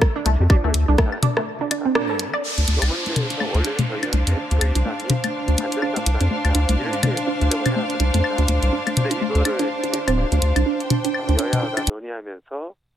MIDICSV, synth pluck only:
0, 0, Header, 1, 2, 480
1, 0, Start_track
1, 0, Key_signature, -1, "minor"
1, 0, Tempo, 483871
1, 495, Time_signature, 4, 2, 24, 8
1, 11802, End_track
2, 0, Start_track
2, 0, Title_t, "Synth pluck"
2, 0, Program_c, 0, 84
2, 156, Note_on_c, 0, 62, 79
2, 181, Note_off_c, 0, 62, 0
2, 255, Note_on_c, 0, 57, 78
2, 276, Note_off_c, 0, 57, 0
2, 495, Note_on_c, 0, 62, 80
2, 530, Note_off_c, 0, 62, 0
2, 636, Note_on_c, 0, 57, 80
2, 656, Note_off_c, 0, 57, 0
2, 876, Note_on_c, 0, 62, 77
2, 901, Note_off_c, 0, 62, 0
2, 975, Note_on_c, 0, 57, 80
2, 996, Note_off_c, 0, 57, 0
2, 1216, Note_on_c, 0, 62, 78
2, 1251, Note_off_c, 0, 62, 0
2, 1356, Note_on_c, 0, 57, 76
2, 1376, Note_off_c, 0, 57, 0
2, 1596, Note_on_c, 0, 62, 73
2, 1621, Note_off_c, 0, 62, 0
2, 1697, Note_on_c, 0, 62, 76
2, 1731, Note_off_c, 0, 62, 0
2, 1837, Note_on_c, 0, 60, 78
2, 1861, Note_off_c, 0, 60, 0
2, 1936, Note_on_c, 0, 62, 98
2, 1971, Note_off_c, 0, 62, 0
2, 2078, Note_on_c, 0, 69, 81
2, 2102, Note_off_c, 0, 69, 0
2, 2317, Note_on_c, 0, 74, 104
2, 2337, Note_off_c, 0, 74, 0
2, 2557, Note_on_c, 0, 62, 74
2, 2581, Note_off_c, 0, 62, 0
2, 2656, Note_on_c, 0, 57, 76
2, 2677, Note_off_c, 0, 57, 0
2, 2895, Note_on_c, 0, 62, 75
2, 2930, Note_off_c, 0, 62, 0
2, 3036, Note_on_c, 0, 57, 76
2, 3056, Note_off_c, 0, 57, 0
2, 3277, Note_on_c, 0, 62, 71
2, 3301, Note_off_c, 0, 62, 0
2, 3376, Note_on_c, 0, 57, 80
2, 3397, Note_off_c, 0, 57, 0
2, 3616, Note_on_c, 0, 62, 72
2, 3651, Note_off_c, 0, 62, 0
2, 3756, Note_on_c, 0, 57, 76
2, 3776, Note_off_c, 0, 57, 0
2, 3996, Note_on_c, 0, 62, 75
2, 4021, Note_off_c, 0, 62, 0
2, 4096, Note_on_c, 0, 57, 73
2, 4117, Note_off_c, 0, 57, 0
2, 4335, Note_on_c, 0, 62, 79
2, 4370, Note_off_c, 0, 62, 0
2, 4476, Note_on_c, 0, 57, 74
2, 4496, Note_off_c, 0, 57, 0
2, 4714, Note_on_c, 0, 62, 75
2, 4740, Note_off_c, 0, 62, 0
2, 4814, Note_on_c, 0, 57, 77
2, 4836, Note_off_c, 0, 57, 0
2, 5055, Note_on_c, 0, 62, 76
2, 5091, Note_off_c, 0, 62, 0
2, 5196, Note_on_c, 0, 57, 70
2, 5216, Note_off_c, 0, 57, 0
2, 5436, Note_on_c, 0, 62, 72
2, 5461, Note_off_c, 0, 62, 0
2, 5535, Note_on_c, 0, 57, 71
2, 5556, Note_off_c, 0, 57, 0
2, 5776, Note_on_c, 0, 62, 76
2, 5811, Note_off_c, 0, 62, 0
2, 5916, Note_on_c, 0, 57, 75
2, 5936, Note_off_c, 0, 57, 0
2, 6156, Note_on_c, 0, 62, 75
2, 6181, Note_off_c, 0, 62, 0
2, 6254, Note_on_c, 0, 57, 77
2, 6276, Note_off_c, 0, 57, 0
2, 6494, Note_on_c, 0, 62, 75
2, 6530, Note_off_c, 0, 62, 0
2, 6635, Note_on_c, 0, 57, 74
2, 6655, Note_off_c, 0, 57, 0
2, 6875, Note_on_c, 0, 62, 74
2, 6900, Note_off_c, 0, 62, 0
2, 6975, Note_on_c, 0, 57, 78
2, 6996, Note_off_c, 0, 57, 0
2, 7214, Note_on_c, 0, 62, 79
2, 7250, Note_off_c, 0, 62, 0
2, 7355, Note_on_c, 0, 57, 72
2, 7375, Note_off_c, 0, 57, 0
2, 7596, Note_on_c, 0, 62, 76
2, 7621, Note_off_c, 0, 62, 0
2, 7696, Note_on_c, 0, 57, 78
2, 7717, Note_off_c, 0, 57, 0
2, 7936, Note_on_c, 0, 62, 78
2, 7971, Note_off_c, 0, 62, 0
2, 8077, Note_on_c, 0, 57, 77
2, 8097, Note_off_c, 0, 57, 0
2, 8316, Note_on_c, 0, 62, 74
2, 8341, Note_off_c, 0, 62, 0
2, 8415, Note_on_c, 0, 57, 77
2, 8437, Note_off_c, 0, 57, 0
2, 8656, Note_on_c, 0, 62, 78
2, 8691, Note_off_c, 0, 62, 0
2, 8796, Note_on_c, 0, 57, 74
2, 8816, Note_off_c, 0, 57, 0
2, 9036, Note_on_c, 0, 62, 75
2, 9061, Note_off_c, 0, 62, 0
2, 9136, Note_on_c, 0, 57, 80
2, 9157, Note_off_c, 0, 57, 0
2, 9377, Note_on_c, 0, 62, 75
2, 9411, Note_off_c, 0, 62, 0
2, 9515, Note_on_c, 0, 62, 99
2, 9553, Note_off_c, 0, 62, 0
2, 9755, Note_on_c, 0, 62, 76
2, 9793, Note_off_c, 0, 62, 0
2, 9854, Note_on_c, 0, 62, 98
2, 9907, Note_off_c, 0, 62, 0
2, 9994, Note_on_c, 0, 60, 100
2, 10020, Note_off_c, 0, 60, 0
2, 10094, Note_on_c, 0, 62, 81
2, 10130, Note_off_c, 0, 62, 0
2, 10236, Note_on_c, 0, 62, 76
2, 10273, Note_off_c, 0, 62, 0
2, 10474, Note_on_c, 0, 62, 72
2, 10500, Note_off_c, 0, 62, 0
2, 10574, Note_on_c, 0, 62, 80
2, 10627, Note_off_c, 0, 62, 0
2, 10814, Note_on_c, 0, 62, 73
2, 10850, Note_off_c, 0, 62, 0
2, 10956, Note_on_c, 0, 62, 73
2, 10993, Note_off_c, 0, 62, 0
2, 11195, Note_on_c, 0, 62, 72
2, 11221, Note_off_c, 0, 62, 0
2, 11296, Note_on_c, 0, 62, 75
2, 11349, Note_off_c, 0, 62, 0
2, 11535, Note_on_c, 0, 62, 78
2, 11571, Note_off_c, 0, 62, 0
2, 11676, Note_on_c, 0, 62, 75
2, 11713, Note_off_c, 0, 62, 0
2, 11802, End_track
0, 0, End_of_file